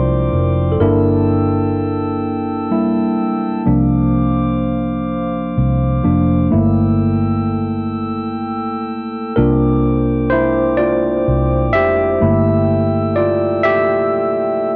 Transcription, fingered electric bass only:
Already playing: C2
0.33 F1
0.81 G1
3.67 C2
5.58 C2
6.05 F1
6.53 G1
9.38 C2
11.28 C2
11.75 F1
12.22 G1

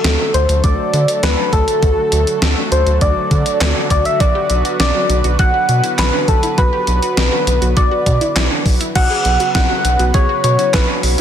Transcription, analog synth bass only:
0.04 D2
0.34 D2
0.49 D2
0.64 D2
0.93 D3
1.23 D2
1.53 D2
1.83 D2
2.12 D2
2.42 D2
2.72 D2
2.87 D2
3.01 D2
3.31 D3
3.61 D2
3.90 D2
4.20 B1
4.50 B1
4.80 B1
5.09 B1
5.24 B1
5.39 B1
5.69 B2
5.98 B1
6.28 B1
6.58 B1
6.88 B1
7.17 B1
7.47 B1
7.62 B1
7.77 B1
8.06 B2
8.36 B1
8.66 B1
8.96 B1
9.25 B1
9.55 B1
9.85 B1
9.99 B1
10.14 B1
10.44 B2
10.74 B1
11.03 B1

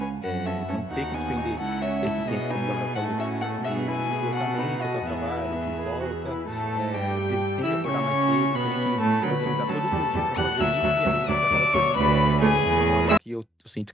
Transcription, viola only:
0.01 C#4
0.45 C#4
0.69 C#4
0.91 D#4
1.14 B3
1.37 D#4
1.60 E4
1.82 C#4
2.05 E4
2.28 B3
2.50 D#4
2.73 B3
2.96 A3
3.18 C#4
3.42 A3
3.65 B3
3.87 E4
4.10 B3
4.33 F#4
4.58 D#4
4.80 F#4
5.05 B3
5.29 E4
5.52 B3
5.77 G#4
6.00 F#4
6.24 E4
6.48 A3
6.94 G3
7.63 E4
7.86 C#4
8.56 B3
9.00 A3
9.22 F#3
9.45 F#3
9.69 F#3
9.92 G3
10.15 G3
10.38 G3
10.60 F#3
10.84 F#3
11.06 F#3
11.28 F#3
11.51 F#3
11.75 F#3
12.41 A3
13.10 G#3

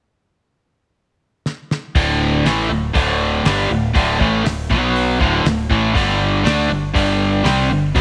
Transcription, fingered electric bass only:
1.95 D1
2.45 A1
2.69 D1
2.96 D1
3.45 G1
3.71 D1
3.96 D1
4.21 A1
4.47 D1
4.71 B1
5.21 D1
5.45 D1
5.71 A1
5.96 G1
6.45 D2
6.70 G1
6.96 G1
7.44 C2
7.70 G1
7.96 B1

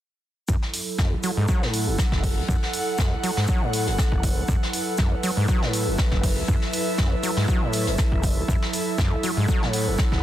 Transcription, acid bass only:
0.49 F#2
0.98 F#2
1.12 F#1
1.23 F#3
1.37 G#2
1.48 F#3
1.62 A2
1.87 F#1
2.12 F#1
2.37 E2
2.48 F#2
2.98 F#2
3.12 F#1
3.23 F#3
3.37 G#2
3.48 F#3
3.62 A2
3.87 F#1
4.12 F#1
4.37 E2
4.48 F#2
4.98 F#2
5.12 F#1
5.23 F#3
5.37 G#2
5.48 F#3
5.62 A2
5.87 F#1
6.12 F#1
6.37 E2
6.48 F#2
6.98 F#2
7.12 F#1
7.23 F#3
7.37 G#2
7.48 F#3
7.62 A2
7.87 F#1
8.12 F#1
8.37 E2
8.48 F#2
8.98 F#2
9.12 F#1
9.23 F#3
9.37 G#2
9.48 F#3
9.62 A2
9.87 F#1
10.12 F#1

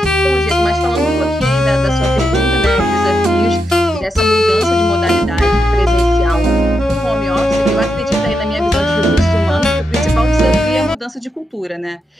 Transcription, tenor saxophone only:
0.05 G4
0.51 F4
0.97 D#4
1.42 C#4
1.88 C4
2.20 E4
2.34 G4
2.66 A#4
2.79 G#4
3.26 F4
3.71 F4
4.18 A4
4.63 F4
5.09 F4
5.42 G#4
5.87 F4
6.33 D#4
6.80 C#4
8.13 D4
8.59 F4
8.74 D4
9.19 E4
9.50 D4
9.65 C#4
9.96 D#4
10.88 E4

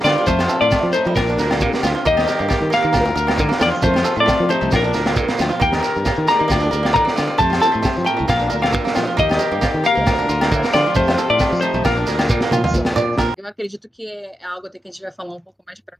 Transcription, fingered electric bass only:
0.04 D3
0.28 F2
0.61 A2
0.83 F3
1.06 F3
1.17 A#1
1.38 D2
1.62 A#2
1.83 D2
2.06 D#2
2.40 G2
2.62 D#3
2.84 D#3
2.96 D2
3.16 D2
3.40 D3
3.61 E2
3.84 F2
4.17 A2
4.40 F3
4.62 C2
4.73 A#1
4.95 D2
5.17 A#2
5.40 D2
5.62 D#2
5.96 G2
6.18 D#3
6.41 D#3
6.51 D2
6.73 D2
6.96 D3
7.19 D3
7.40 F2
7.75 A2
7.98 F3
8.20 C2
8.29 A#1
8.52 D2
8.74 A#2
8.97 A#2
9.19 D#2
9.52 G2
9.74 D#3
9.97 C#2
10.07 D2
10.29 D2
10.52 D3
10.74 D3
10.96 F2
11.30 A2
11.52 F3
11.74 B1
11.86 A#1
12.08 D2
12.30 A#2
12.52 A#2
12.74 A#2
12.96 A#2
13.19 A#2

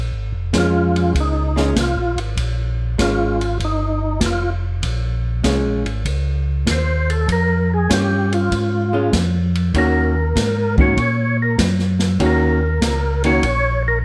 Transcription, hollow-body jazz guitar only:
0.53 G#3 C#4 F4
1.56 G#3 C#4 F4
2.98 G#3 C#4 F4
5.44 G#3 C#4 F4
7.90 C#4 F4
8.93 G#3 C#4 F4
9.74 D#3 A#3 C#4 F#4
10.78 D#3 A#3 C#4 F#4
12.20 D#3 A#3 C#4 F#4
13.24 D#3 A#3 C#4 F#4

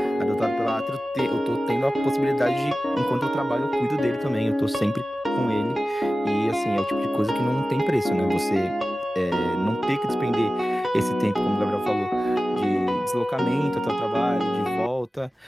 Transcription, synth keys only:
0.04 A#3 C#4 F#4
1.19 C#4 D#4 G#4
1.95 C#4 D#4 G#4
2.84 C#4 D#4 A#4
3.22 C#4 D#4 G#4
3.98 C#4 D#4 G#4
4.11 C#4 D#4 G#4
5.26 G#3 C#4 D#4 F4
6.02 G#3 C#4 D#4 F4
6.91 G#3 C#4 D#4 F4
7.29 G#3 C#4 D#4 G#4
8.05 G#3 C#4 D#4 F4
8.18 G#3 C#4 D#4 F4
9.32 F#3 B3 D#4 F#4
10.09 F#3 B3 D#4 F#4
10.98 F#3 B3 D#4 F#4
11.36 F#3 B3 D#4 F#4
12.12 F#3 B3 D#4 F#4
12.25 F#3 B3 D#4 F#4
13.39 F#3 A#3 C#4 F#4
14.15 F#3 A#3 C#4 F#4

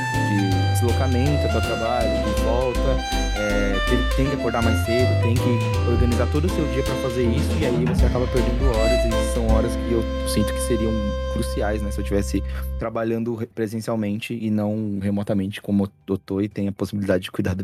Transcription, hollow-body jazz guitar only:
0.12 D3 F3 C4 D4 A4
0.51 D3 F3 B3 D4 G4
0.87 D3 F3 B3 D4 G4
1.24 D3 F3 B3 D4 G4
1.62 D3 F3 B3 D4 G4
2.00 C3 G3 B3 E4 G4
2.36 C3 G3 B3 E4 G4
2.74 C3 G3 B3 E4 G4
3.11 C3 G3 B3 E4 G4
3.49 F3 C4 D4 A4
3.87 F3 C4 D4 A4
4.25 F3 C4 D4 A4
4.62 F3 C4 D4 A4
4.99 D3 F3 B3 D4 G4
5.36 D3 F3 B3 D4 G4
5.74 D3 F3 B3 D4 G4
6.10 D3 F3 B3 D4 G4
6.47 C3 E3 A3 E4 A4
6.86 C3 E3 A3 E4 A4
7.23 C3 E3 A3 E4 A4
7.62 C3 E3 A3 E4 A4
7.99 C3 E3 A3 E4 A4
8.36 C3 E3 A3 E4 A4
8.74 C3 E3 A3 E4 A4
9.11 C3 E3 A3 E4 A4
9.47 C3 E3 A3 E4 A4

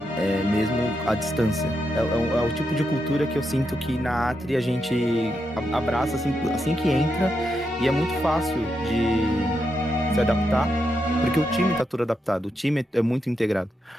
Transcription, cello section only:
0.08 D#3
3.98 F#3
5.06 A#3
5.57 D#4
6.07 C#4
6.59 D#4
7.12 F4
7.63 F#4
8.14 D#4
8.64 C#4
9.12 B3
9.60 A#3
10.08 G#3
10.56 A#3
11.03 B3
11.48 A#3

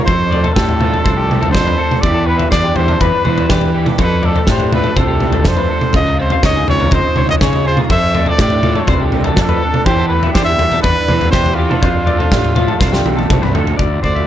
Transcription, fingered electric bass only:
0.08 F2
0.56 A2
1.06 C2
1.55 F2
2.04 E2
2.52 E2
2.77 E2
3.01 E2
3.26 E2
3.50 E3
3.99 F2
4.48 A2
4.97 C2
5.45 F2
5.94 C#2
6.43 C#2
6.69 C#2
6.92 C#2
7.17 C#2
7.42 C#3
7.90 F2
8.39 A2
8.88 C2
9.37 F2
9.87 E2
10.35 E2
10.60 E2
10.84 E2
11.09 E2
11.33 E2
11.83 F2
12.32 A2
12.81 C2
13.05 B1
13.31 C2
13.55 D2
13.79 D2
14.04 D2

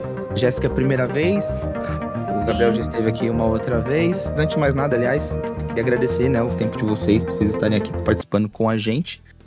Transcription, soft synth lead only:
Already playing: C5
0.57 A#4
0.96 A4
1.09 D#5
1.62 D5
2.15 F5
2.67 D#5
3.20 C5
3.73 D5
4.25 D#5
4.78 D#5
5.31 A#4
5.83 A#4
6.36 C5
6.88 A#4
7.41 A4
7.94 C5

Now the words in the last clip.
Jéssica, primeira vez. O Gabriel Sim. já esteve aqui uma outra vez. Antes de mais nada, aliás, queria agradecer né, o tempo de vocês, por vocês estarem aqui participando com a gente.